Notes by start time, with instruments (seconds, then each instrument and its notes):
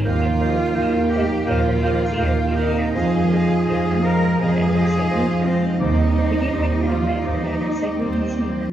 Already playing: harp D#4 D#5
0.04 double bass section D#2, felt piano D#2, harp D#3, french horn section A#3, cello section F4, viola section G4, clarinet A#4, violin section D#5 F5, flute section F5, oboe G5
0.23 harp A#3, viola section A#4, violin section F5 G5
0.30 felt piano A#3
0.40 harp D#4, viola section G4, clarinet A#4, violin section D#5 F5, oboe G5
0.53 felt piano D#4
0.58 harp G4, viola section A#4, violin section F5 G5
0.74 double bass section D#2, viola section G4, clarinet A#4, felt piano A#4, harp A#4, violin section D#5 F5, oboe G5
0.92 viola section A#4, violin section F5 G5, harp F5
1.00 felt piano G4
1.09 french horn section D#4, viola section G4, cello section G4, clarinet A#4, violin section D#5 F5, flute section G5, oboe G5, harp G5
1.25 felt piano A#3, viola section A#4
1.29 violin section F5 G5, harp A#5
1.44 double bass section D#2, french horn section A#3, cello section F4, viola section G4, clarinet A#4, violin section D#5 F5, flute section F5, oboe G5, harp G5
1.49 felt piano A#2
1.62 viola section A#4, violin section F5 G5, harp A#5
1.73 felt piano A#3
1.79 viola section G4, violin section D#5, oboe G5
1.84 clarinet A#4, violin section F5, harp G5
1.97 felt piano D#4, viola section A#4, violin section F5
2.02 harp A#4, violin section G5
2.16 double bass section D#2, viola section G4, clarinet A#4, felt piano A#4, violin section D#5, oboe G5
2.20 harp G4, violin section F5
2.35 harp A#3, viola section A#4, violin section F5 G5
2.44 felt piano G4
2.54 french horn section C4, cello section D#4, harp D#4, viola section G4, clarinet A#4, flute section D#5, violin section D#5 F5, oboe G5
2.70 felt piano A#3, viola section A#4
2.74 harp A#3, violin section F5 G5
2.93 double bass section F2, felt piano F2, harp F3, viola section F4, french horn section F4, cello section G#4, violin section C5 F5, clarinet C5, oboe D#5, flute section G#5
3.13 harp G#3, viola section G#4, violin section D#5 F5
3.21 felt piano G#3
3.30 harp D#4, viola section F4, violin section C5 F5, clarinet C5, oboe D#5
3.45 felt piano D#4, viola section G#4, violin section F5
3.51 harp C5, violin section D#5
3.66 double bass section F2, viola section F4, harp G#4, felt piano G#4, violin section C5 F5, clarinet C5, oboe D#5
3.84 viola section G#4, violin section D#5 F5
3.93 felt piano C5
4.02 viola section F4, french horn section G#4, cello section A#4, violin section C5 F5, clarinet C5, oboe D#5, flute section A#5, harp C6
4.17 felt piano G#3, viola section G#4
4.22 violin section D#5 F5, harp G#5
4.37 double bass section F2, felt piano C3, viola section F4, french horn section F4, cello section G#4, violin section C5 F5, oboe D#5, flute section G#5, harp C6
4.41 clarinet C5
4.57 viola section G#4, violin section D#5 F5, harp G#5
4.63 felt piano G#3
4.72 viola section F4, clarinet C5, violin section C5 F5, oboe D#5, harp C6
4.88 felt piano D#4, viola section G#4
4.93 harp G#4, violin section D#5 F5
5.08 double bass section F2, viola section F4, felt piano G#4, violin section C5, clarinet C5, harp C5, oboe D#5
5.13 violin section F5
5.28 harp G#3, viola section G#4, violin section D#5 F5
5.34 felt piano C5
5.44 french horn section G#3, cello section C4, harp D#4, viola section F4, flute section C5, violin section C5 F5, clarinet C5, oboe D#5
5.57 felt piano G#3
5.63 harp G#3, viola section G#4, violin section D#5 F5
5.80 felt piano D#2, double bass section D#2, timpani D#3, harp D#3, french horn section C4, cello section D#4, viola section D#4, violin section C5, clarinet C5, oboe D5, flute section D#5
5.85 violin section D5
5.99 harp G3, viola section G4, violin section D5
6.03 felt piano G3, violin section D#5
6.16 viola section D#4, harp D#4, violin section C5, clarinet C5, oboe D5
6.20 violin section D5
6.29 felt piano D#4
6.34 viola section G4, harp C5, violin section D5
6.39 violin section D#5
6.52 double bass section D#2, viola section D#4, felt piano G4, harp G4, violin section C5, clarinet C5, oboe D5
6.57 violin section D5
6.70 viola section G4, violin section D5
6.74 felt piano C5, violin section D#5
6.87 viola section D#4, cello section F4, violin section C5, clarinet C5, oboe D5, french horn section D5, flute section F5, harp C6
6.93 violin section D5
7.02 felt piano G3
7.07 viola section G4, violin section D5 D#5, harp G5
7.24 double bass section D#2, felt piano D#2, french horn section C4, viola section D#4, cello section D#4, violin section C5, clarinet C5, oboe D5, flute section D#5, harp C6
7.29 violin section D5
7.43 viola section G4, violin section D5 D#5, harp G5
7.51 felt piano D#3
7.62 viola section D#4, violin section C5 D5, clarinet C5, oboe D5, harp C6
7.77 felt piano D#4
7.82 viola section G4, harp G4, violin section D5 D#5
8.00 double bass section D#2, french horn section G3, cello section C4, viola section D#4, felt piano G4, clarinet C5, flute section C5, violin section C5 D5, harp C5, oboe D5
8.19 viola section G4, violin section D5 D#5
8.23 harp G3
8.30 felt piano C5
8.39 viola section D#4, harp D#4, clarinet C5, violin section C5 D5, oboe D5
8.54 felt piano G3
8.58 harp G3, viola section G4, violin section D5 D#5